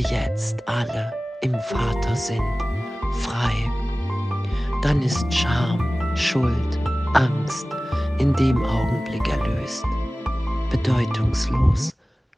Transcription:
X:1
M:4/4
L:1/16
Q:1/4=141
K:Gdor
V:1 name="Grand piano"
e2 c4 d2 e2 d4 e2 | c'2 b4 c'2 d'4 c'2 z2 | d'2 b4 c'2 d'4 c'2 z2 | d'2 c'4 d'2 e'4 d'2 z2 |
e'2 c'4 d'2 e'2 d'4 e'2 | c'2 b4 c'2 d'4 c'2 z2 | d'2 c'4 c'2 d'4 c'2 z2 |]
V:2 name="Flute"
z16 | f6 e6 z4 | z16 | f6 e6 z4 |
z8 d6 f2 | e6 d6 z4 | z16 |]
V:3 name="Felt piano"
z16 | [G,FB]16- | [G,FB]16 | [E,F,D]16- |
[E,F,D]16 | [A,Ec]16- | [A,Ec]16 |]
V:4 name="String section"
z16 | [G,B,G]16- | [G,B,G]16 | [D,D]16- |
[D,D]16 | [C,A,E]16- | [C,A,E]16 |]
V:5 name="808-style bass" clef=bass
A,,,2 A,,3 z8 z3 | G,,,3 D, z2 G,,,3 B,, z2 G,,,2 z2 | G,,,4- G,,, G,,4- G,, G,,,4 D,2 | D,,4 F,2 D,,4 z2 D,,4 |
D,,3 D,3 z4 D,,3 F,,3/2 D,,3/2 | A,,,3 E, z2 A,,,3 C, z2 A,,,2 z2 | A,,,4- A,,, A,,4- A,, A,,,4 E,2 |]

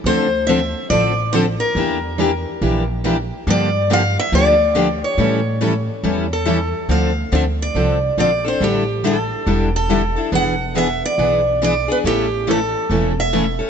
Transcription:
X:1
M:4/4
L:1/8
Q:"Swing" 1/4=140
K:Dm
V:1 name="Steel-string acoustic guitar"
c2 e2 d2 c B- | B4- B z3 | d2 f e d3 ^c- | ^c4- c A3 |
f2 e d3 d c | G2 A3 A3 | ^f2 e d3 d =B | G2 A3 e2 z |]
V:2 name="Steel-string acoustic guitar"
[D,F,CDA] z [D,F,CDA] z [D,F,CDA] z [D,F,CDA] z | [E,G,DEB] z [E,G,DEB] z [E,G,DEB] z [E,G,DEB] z | [D,F,B,DG] z [D,F,B,DG] z [D,F,B,DG] z [D,F,B,DG] z | [E,G,^CEA] z [E,G,CEA] z [E,G,CEA] z [E,G,CEA] z |
[D,F,CDA] z [D,F,CDA] z [D,F,CDA] z [D,F,CDA] z | [D,G,DEA] z [D,G,DEA] z [D,G,DEA] z [D,G,DEA] z | [E,=B,D^G=B] z [E,B,DGB] z [E,B,DGB] z [E,B,DGB] z | [E,A,^CEA] z [E,A,CEA] z [E,A,CEA] z [E,A,CEA] z |]
V:3 name="Steel-string acoustic guitar"
[D,F,CDA] z [D,F,CDA] z [D,F,CDA] z [D,F,CDA] z | [E,B,DG] z [E,B,DG] z [E,B,DG] z [E,B,DG] z | [D,F,B,DG] z [D,F,B,DG] z [D,F,B,DG] z [D,F,B,DG] z | [E,G,^CEA] z [E,G,CEA] z [E,G,CEA] z [E,G,CEA] z |
[D,F,CDA] z [D,F,CDA] z [D,F,CDA] z [D,F,CDA] [CDA] | [D,G,DEA] z [D,G,DEA] z [D,G,DEA] z [D,G,DEA] [DEA] | [E,=B,D^G] z [E,B,DG] z [E,B,DG] z [E,B,DG] [B,DG] | [^C,E,A,^CA] z [C,E,A,CA] z [C,E,A,CA] z [C,E,A,CA] [A,CA] |]
V:4 name="Upright bass" clef=bass
D,,4 A,,,4 | E,,4 B,,,4 | G,,4 D,,4 | A,,4 E,,4 |
D,,2 D,,2 C,,2 B,,,2 | A,,,4 E,,,4 | E,,,4 =B,,,4 | A,,,4 E,,,4 |]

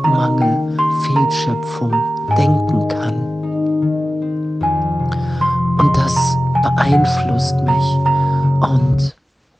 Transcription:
X:1
M:6/8
L:1/8
Q:3/8=53
K:Fm
V:1 name="Celesta"
b g c' b2 b | a4- a z | a2 c' c' b a | _g2 b b2 z |]
V:2 name="Harp" clef=bass
E, B, G B B, G | A,, E, C E E, C | F,, C, F, A, C, F, | _G,, D, _G, B, D, G, |]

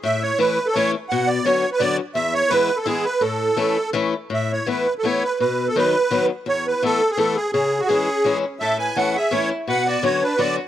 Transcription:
X:1
M:3/4
L:1/16
Q:1/4=168
K:A
V:1 name="Accordion"
e2 c2 B3 A c2 z2 | f2 d2 c3 B d2 z2 | e2 c2 B3 A G2 B2 | A8 z4 |
e2 c2 B3 A c2 B2 | B3 A B6 z2 | c2 B2 A3 G A2 G2 | G3 F G6 z2 |
e2 g2 f2 e2 c2 z2 | f2 d2 c2 B2 d2 z2 |]
V:2 name="Violin"
z12 | z12 | z12 | z12 |
z12 | z12 | z12 | z4 C6 z2 |
A2 B2 A2 G2 E2 z2 | B2 F2 F2 D2 F2 z2 |]
V:3 name="Steel-string acoustic guitar"
A,,4 [E,A,CE]2 z2 [E,A,CE]2 z2 | B,,4 [D,F,B,C]2 z2 [D,F,B,C]2 z2 | E,,4 [E,G,B,E]2 z2 [E,G,B,E]2 z2 | A,,4 [E,A,CE]2 z2 [E,A,CE]2 z2 |
A,,4 [E,A,B,E]2 z2 [E,A,B,E]2 z2 | B,,4 [^D,F,B,^D]2 z2 [D,F,B,D]2 z2 | E,,4 [E,A,B,E]2 z2 [E,A,B,E]2 z2 | C,4 [E,G,CE]2 z2 [E,G,CE]2 z2 |
A,,4 [E,A,CE]2 z2 [E,A,CE]2 z2 | B,,4 [D,F,B,C]2 z2 [D,F,B,C]2 z2 |]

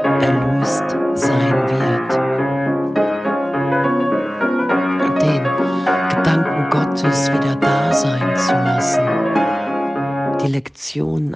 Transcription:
X:1
M:2/4
L:1/16
Q:"Swing 16ths" 1/4=103
K:Db
V:1 name="Upright piano"
[FAd]8- | [FAd]6 z2 | z4 [Ae]2 [FAd]2- | [FAd] _c d d3 B c |
[DGB]2 d e2 d3 | [Bdg]6 z2 | z4 [Adf]2 e2- | e d g f2 e2 d |
[dfa]8 |]
V:2 name="Upright piano" clef=bass
[D,,D,]2 [F,A,D]2 [A,,,A,,]2 [F,A,D]2 | [D,,D,]2 [C,,C,]2 [B,,,B,,]2 [C,,C,]2 | D,2 [F,A,D]2 A,,2 [F,A,D]2 | D,2 [F,_CD]2 A,,2 [F,CD]2 |
G,,2 [G,B,D]2 D,,2 [G,B,D]2 | G,,2 [G,B,D]2 D,,2 [G,B,D]2 | D,2 [A,D]2 A,,2 [A,D]2 | G,,2 [G,B,D]2 D,,2 [=A,,,=A,,]2 |
A,,2 [F,A,D]2 D,2 [F,A,D]2 |]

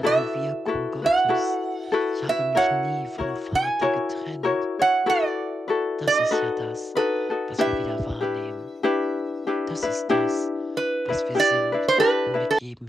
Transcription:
X:1
M:4/4
L:1/16
Q:"Swing" 1/4=95
K:Bphr
V:1 name="Resonator guitar played with a steel bar"
e6 f8 e2 | f6 ^g8 f2 | d6 ^d6 B4 | e12 z4 |
[K:Em] z4 B4 d3 c B3 A |]
V:2 name="Ukulele"
[EFAB]4 [EFAB]2 [EFB]2 [EFAB]4 [EFAB]2 [EFB]2 | [EF^A^c]4 [EFAc]4 [EFAc]4 [EFAc]2 [EFc]2 | [EFAB]4 [EFAB]4 [^DFAB]4 [DFAB]2 [DFA]2 | [DEGB]4 [DEGB]4 [DEGB]4 [DEGB]2 [DEB]2 |
[K:Em] [DEGB]6 [DEB]2 [DEGB]2 [DEB]2 [DEGB]2 [DEB]2 |]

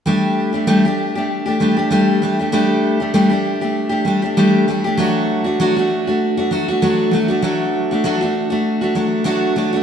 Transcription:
X:1
M:4/4
L:1/16
Q:"Swing 16ths" 1/4=98
K:Dphr
V:1 name="Steel-string acoustic guitar"
[G,A,DG]3 [A,DG] [G,A,DG] [A,DG]2 [A,DG]2 [A,DG] [G,A,DG] [A,DG] [G,A,DG]2 [G,A,DG] [A,DG] | [G,A,DG]3 [A,DG] [G,A,DG] [A,DG]2 [A,DG]2 [A,DG] [G,A,DG] [A,DG] [G,A,DG]2 [G,A,DG] [A,DG] | [^F,A,D^F]3 [A,DF] [F,A,DF] [A,DF]2 [A,DF]2 [A,DF] [F,A,DF] [A,DF] [F,A,DF]2 [F,A,DF] [A,DF] | [^F,A,D^F]3 [A,DF] [F,A,DF] [A,DF]2 [A,DF]2 [A,DF] [F,A,DF]2 [F,A,DF]2 [F,A,DF] [A,DF] |]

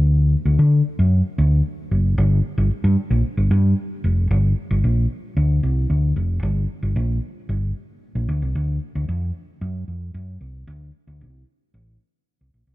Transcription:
X:1
M:4/4
L:1/16
Q:1/4=113
K:Dm
V:1 name="Fingered electric bass" clef=bass
D,,3 D,, D,2 z ^F,,2 z D,,2 z2 ^F,,,2 | G,,,2 z G,,, z G,, z B,,, z G,,, G,,2 z2 F,,,2 | G,,,2 z G,,, B,,,2 z2 D,,2 C,,2 D,,2 F,,,2 | G,,,2 z G,,, B,,,2 z2 G,,,2 z3 B,,, D,, C,, |
D,,2 z D,, F,,2 z2 ^F,,2 =F,,2 ^F,,2 C,,2 | D,,2 z D,, C,,2 z2 A,,,2 z3 C,, B,,, C,, |]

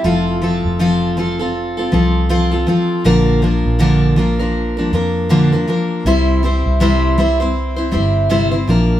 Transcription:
X:1
M:4/4
L:1/16
Q:"Swing 16ths" 1/4=80
K:F
V:1 name="Steel-string acoustic guitar"
[F,CFA]2 [F,CFA]2 [F,CFA]2 [F,CFA] [CFA]2 [CFA] [F,CFA]2 [F,CFA] [CFA] [F,CFA]2 | [B,,D,F,B,DB]2 [F,B,DB]2 [B,,D,F,B,DB]2 [F,B,DB] [F,B,DB]2 [F,B,DB] [F,B,DB]2 [B,,D,F,B,DB] [F,B,DB] [F,B,DB]2 | [C,G,CEc]2 [G,CEc]2 [C,G,CEc]2 [G,CEc] [CEc]2 [CEc] [G,CEc]2 [C,G,CEc] [CEc] [F,B,DB]2 |]
V:2 name="Fingered electric bass" clef=bass
F,,,3 F,,,6- F,,, C,,4 z2 | B,,,3 B,,,6- B,,, F,,4 z2 | C,,3 C,,6- C,, G,,,4 B,,,2 |]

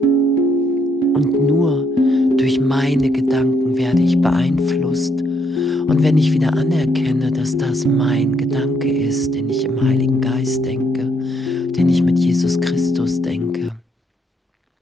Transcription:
X:1
M:3/4
L:1/8
Q:"Swing 16ths" 1/4=92
K:Fm
V:1 name="Steel tongue drum"
z F2 D A2 | z G2 C G2 | C2 A C2 F | C2 G C2 F |
D2 A D2 G | C2 G C2 F | C2 A C2 F |]
V:2 name="Steel tongue drum" clef=bass
D4 z2 | C4 z2 | F,4 z2 | E,4 z2 |
D,4 z2 | C,4 z2 | F,4 z2 |]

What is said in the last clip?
Und nur durch meine Gedanken werde ich beeinflusst. Und wenn ich wieder anerkenne, dass das mein Gedanke ist, den ich im Heiligen Geist denke, den ich mit Jesus Christus denke,